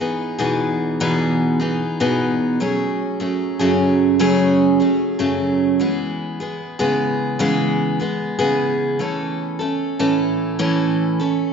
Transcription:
0.00 0.38 E3 soft
0.00 0.38 B3 medium
0.00 0.38 D#4 medium
0.00 0.37 G#4 medium
0.39 0.99 E2 medium
0.39 1.00 B2 medium
0.39 1.00 E3 medium
0.39 1.00 B3 medium
0.39 1.00 D#4 medium
0.39 0.99 G#4 medium
1.00 1.60 E2 medium
1.00 1.61 B2 loud
1.00 1.61 E3 medium
1.00 1.60 B3 medium
1.00 1.59 D#4 medium
1.00 1.58 G#4 medium
1.60 1.99 E3 soft
1.60 1.99 B3 medium
1.60 1.99 D#4 medium
1.60 1.99 G#4 medium
2.00 2.61 E2 medium
2.00 2.61 B2 medium
2.00 2.60 E3 medium
2.00 2.60 B3 medium
2.00 2.60 D#4 medium
2.00 2.60 G#4 medium
2.60 3.20 F#3 medium
2.60 3.20 A3 medium
2.60 3.19 C#4 medium
2.60 3.19 G#4 medium
3.20 3.60 F#3 soft
3.20 3.59 A3 medium
3.20 3.59 C#4 medium
3.20 3.58 G#4 medium
3.59 4.18 F#2 medium
3.59 4.18 C#3 medium
3.59 4.19 F#3 medium
3.59 4.19 A3 medium
3.59 4.19 C#4 medium
3.59 4.20 G#4 medium
4.19 4.80 F#2 medium
4.19 4.80 C#3 medium
4.19 4.80 F#3 loud
4.19 4.80 A3 medium
4.19 4.79 C#4 loud
4.19 4.79 G#4 loud
4.80 5.19 F#3 soft
4.80 5.19 A3 soft
4.80 5.18 C#4 medium
4.80 5.18 G#4 medium
5.19 5.80 F#2 medium
5.19 5.80 C#3 medium
5.19 5.79 F#3 medium
5.19 5.80 A3 medium
5.19 5.80 C#4 medium
5.19 5.79 G#4 medium
5.80 6.40 E3 medium
5.80 6.40 G#3 medium
5.80 6.40 B3 medium
5.80 6.39 G#4 medium
6.40 6.78 G#3 soft
6.40 6.79 B3 medium
6.40 6.78 G#4 medium
6.79 7.38 C#3 medium
6.79 7.39 E3 medium
6.79 7.39 G#3 medium
6.79 7.39 B3 medium
6.79 7.39 G#4 medium
7.39 8.00 C#3 medium
7.39 8.00 E3 medium
7.39 8.00 G#3 medium
7.39 8.00 B3 loud
7.39 7.98 G#4 loud
8.00 8.38 G#3 soft
8.00 8.38 B3 medium
8.00 8.37 G#4 medium
8.39 9.00 C#3 medium
8.39 8.98 E3 medium
8.39 8.99 G#3 medium
8.39 8.99 B3 medium
8.39 8.99 G#4 medium
8.99 9.60 E3 medium
8.99 9.60 A3 medium
8.99 9.59 C#4 medium
8.99 9.58 A4 medium
9.59 9.99 A3 soft
9.59 9.99 C#4 medium
9.59 9.98 A4 medium
9.99 10.58 A2 medium
9.99 10.58 E3 medium
9.99 10.59 A3 medium
9.99 10.58 C#4 medium
9.99 10.59 A4 medium
10.59 11.19 A2 medium
10.59 11.20 E3 medium
10.59 11.20 A3 medium
10.59 11.20 C#4 loud
10.59 11.18 A4 medium
11.20 11.52 A3 soft
11.20 11.52 C#4 medium
11.20 11.52 A4 medium

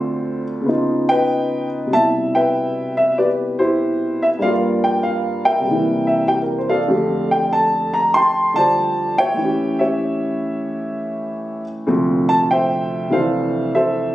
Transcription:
0.00 0.64 D2 medium
0.00 0.66 D3 medium
0.00 0.68 C4 medium
0.00 0.70 F4 medium
0.00 0.64 A4 soft
0.00 0.42 C5 medium
0.61 1.88 C#3 medium
0.66 1.90 B3 medium
0.66 1.92 D#4 medium
0.73 1.94 F4 medium
1.09 1.88 B4 medium
1.09 1.89 D#5 medium
1.09 1.67 G5 medium
1.87 4.38 C3 soft
1.91 4.42 B2 soft
1.91 4.40 G3 soft
1.91 2.34 E5 medium
1.91 2.02 A5 medium
1.98 3.58 E4 soft
2.35 3.17 B4 medium
2.35 2.96 E5 medium
2.35 2.92 G5 medium
2.97 3.15 E5 medium
3.18 3.58 G4 medium
3.18 4.37 B4 medium
3.18 3.27 D5 medium
3.59 4.37 E4 medium
3.59 4.37 G4 medium
3.59 4.22 C5 medium
4.22 4.27 E5 medium
4.39 5.64 G2 medium
4.39 5.62 G3 soft
4.39 5.66 A#3 soft
4.39 5.62 D5 medium
4.39 4.51 F5 medium
4.43 5.66 F4 medium
4.43 5.45 A#4 medium
4.84 5.02 G5 medium
5.03 5.41 F5 medium
5.45 6.41 A#4 medium
5.45 6.05 E5 medium
5.45 6.23 G5 medium
5.60 6.87 C3 soft
5.60 6.88 G3 soft
5.68 6.92 E3 soft
5.68 6.90 A#3 soft
6.07 6.28 E5 medium
6.27 6.56 G4 soft
6.27 6.37 G5 medium
6.43 6.69 A#4 soft
6.58 6.77 C5 soft
6.69 7.89 A4 medium
6.69 7.89 D5 medium
6.69 7.33 F5 medium
6.88 9.37 F2 soft
6.88 8.52 D3 soft
6.88 9.38 A3 soft
6.88 9.38 G4 medium
7.31 7.52 G5 medium
7.53 7.94 A5 medium
7.94 8.12 A#5 medium
8.14 9.17 G5 medium
8.14 8.54 A5 medium
8.14 8.52 C6 medium
8.54 9.37 D3 soft
8.54 9.38 G3 soft
8.54 9.39 F4 soft
8.54 9.35 D5 medium
8.54 9.19 A5 loud
8.58 9.35 C5 medium
9.18 9.80 C#5 medium
9.18 9.77 E5 medium
9.18 9.82 G5 loud
9.34 11.85 A2 medium
9.34 11.86 E3 soft
9.41 11.88 C#4 medium
9.41 9.79 G4 medium
9.79 11.62 G4 medium
9.79 11.63 C#5 medium
9.79 11.62 E5 medium
11.87 14.15 D2 medium
11.87 13.08 C3 medium
11.87 14.15 F3 medium
11.87 14.15 C4 medium
12.29 12.34 A5 medium
12.51 13.12 C5 medium
12.51 13.71 E5 medium
12.51 13.14 G5 medium
13.10 14.15 C3 soft
13.10 14.15 E3 soft
13.10 14.15 D4 soft
13.10 13.74 A4 medium
13.10 13.75 C5 medium
13.10 13.70 F5 medium
13.75 14.15 A4 medium
13.75 14.15 C5 medium
13.75 14.15 E5 medium

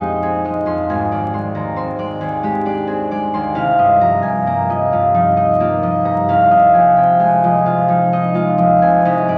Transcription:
0.00 0.92 A#1 medium
0.00 0.65 F2 soft
0.00 0.43 G#3 soft
0.00 0.92 A#3 soft
0.00 0.21 C4 medium
0.00 3.90 D#4 medium
0.00 0.15 G4 soft
0.00 0.21 G#4 soft
0.00 0.93 A#4 soft
0.00 0.44 D#5 medium
0.00 0.88 G#5 medium
0.00 0.65 C6 medium
0.22 1.75 C4 medium
0.22 2.20 G#4 medium
0.45 1.32 G#3 soft
0.45 3.77 D#5 medium
0.66 0.92 F2 medium
0.66 1.33 C6 medium
0.90 3.60 G#1 medium
0.90 3.60 G#5 medium
1.11 1.54 D#2 soft
1.11 1.98 D5 medium
1.33 1.97 G#3 soft
1.33 1.76 C6 medium
1.55 2.20 D#2 medium
1.55 1.93 A#5 soft
1.76 2.86 C4 medium
1.76 3.33 C6 medium
1.98 2.42 G#3 medium
1.98 2.65 D5 medium
2.21 3.33 D#2 medium
2.21 2.87 G#4 medium
2.43 3.11 G#3 medium
2.43 2.82 G4 medium
2.66 6.31 D4 medium
2.66 3.10 D5 medium
2.87 6.77 C4 medium
2.87 3.59 G#4 medium
3.11 3.60 G#3 medium
3.11 6.32 D5 medium
3.34 3.60 D#2 medium
3.34 7.24 C6 medium
3.55 6.27 C2 medium
3.55 6.28 F5 medium
3.78 4.22 G2 medium
3.78 4.69 D#5 medium
4.01 4.69 F3 medium
4.01 4.46 A#5 medium
4.22 4.92 G2 medium
4.22 4.62 G#5 medium
4.47 5.59 A#3 medium
4.47 6.04 A#5 medium
4.70 5.13 F3 medium
4.70 5.36 D#5 medium
4.92 6.04 G2 medium
4.92 5.59 F4 medium
5.14 5.82 F3 medium
5.14 5.36 D#4 medium
5.37 7.88 D#4 medium
5.37 5.82 D#5 medium
5.60 6.32 A#3 medium
5.60 7.65 F4 medium
5.83 6.73 F3 medium
5.83 6.50 D#5 medium
6.05 6.32 G2 medium
6.05 6.32 A#5 medium
6.29 9.04 C2 medium
6.29 9.10 F5 medium
6.51 6.96 C3 medium
6.51 7.43 D#5 medium
6.74 7.43 F3 medium
6.74 7.19 G#5 medium
6.96 7.65 C3 medium
6.96 7.36 G5 medium
7.20 8.33 G#3 medium
7.20 8.80 G#5 medium
7.44 7.88 F3 medium
7.44 8.12 D#5 medium
7.66 8.81 C3 medium
7.66 8.33 F4 medium
7.88 8.57 F3 medium
7.88 8.11 D#4 medium
8.12 9.37 D#4 medium
8.12 8.57 D#5 medium
8.34 9.09 G#3 medium
8.34 9.09 F4 medium
8.58 9.09 F3 medium
8.58 9.05 D#5 medium
8.82 9.10 C3 medium
8.82 9.09 G#5 medium
9.05 9.37 C2 medium
9.05 9.37 D#5 medium
9.28 9.37 G2 medium
9.28 9.37 D5 medium

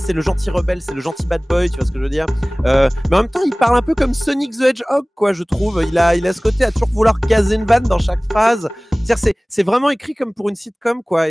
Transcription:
0.26 0.91 G1 loud
0.26 cross-stick loud
0.26 shaker medium
0.43 shaker medium
0.57 kick loud
0.57 shaker medium
0.88 cross-stick loud
0.88 shaker medium
1.04 shaker medium
1.19 kick medium
1.19 shaker medium
1.50 1.76 A1 medium
1.50 cross-stick medium
1.50 shaker medium
1.67 shaker medium
1.81 2.20 G1 medium
1.81 kick loud
1.81 shaker medium
2.12 shaker medium
2.28 2.54 A1 medium
2.28 cross-stick loud
2.28 shaker medium
2.43 kick loud
2.43 cross-stick medium
2.43 shaker medium
2.59 2.71 B1 medium
2.74 3.25 E1 loud
2.74 cross-stick loud
2.74 shaker medium
2.90 shaker medium
3.05 kick loud
3.05 shaker medium
3.35 cross-stick loud
3.35 shaker medium
3.52 cross-stick loud
3.52 shaker medium
3.66 kick medium
3.66 shaker medium
3.98 4.23 E1 medium
3.98 cross-stick medium
3.98 open hi-hat medium
3.98 shaker medium
4.14 shaker medium
5.52 5.91 A1 loud
5.52 kick loud
5.52 crash loud
5.52 shaker medium
5.83 cross-stick loud
5.83 shaker medium
5.99 kick loud
5.99 cross-stick loud
5.99 shaker medium
6.14 shaker medium
6.45 6.71 G1 medium
6.45 open hi-hat medium
6.45 shaker medium
6.61 shaker medium
6.76 7.15 A1 loud
6.76 shaker medium
7.07 kick loud
7.07 shaker medium
7.23 7.55 C2 medium
7.23 cross-stick loud
7.23 shaker medium
7.37 kick loud
7.37 cross-stick medium
7.37 shaker medium
7.54 7.80 A1 medium
7.68 cross-stick loud
7.68 mid tom loud
7.68 shaker medium
7.85 8.01 G1 medium
7.85 shaker medium
8.00 8.39 F1 loud
8.00 kick loud
8.00 shaker medium
8.30 cross-stick loud
8.30 shaker medium
8.46 cross-stick loud
8.46 shaker medium
8.61 shaker medium
8.92 9.18 A1 medium
8.92 kick loud
8.92 open hi-hat medium
8.92 shaker medium
9.09 shaker medium
9.23 9.31 F1 loud
9.23 kick medium
9.23 shaker medium

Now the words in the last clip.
C'est le gentil rebelle, c'est le gentil bad boy, tu vois ce que je veux dire? mais en même temps, il parle un peu comme Sonic the Hedgehog, quoi, je trouve. Il a, il a ce côté à toujours vouloir caser une vanne dans chaque phrase. C'est vraiment écrit comme pour une sitcom, quoi.